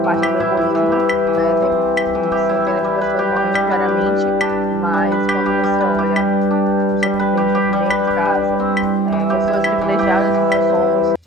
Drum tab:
CL |-x----x----x----|----x----x----x-|---x----x----x--|--x----x----x---|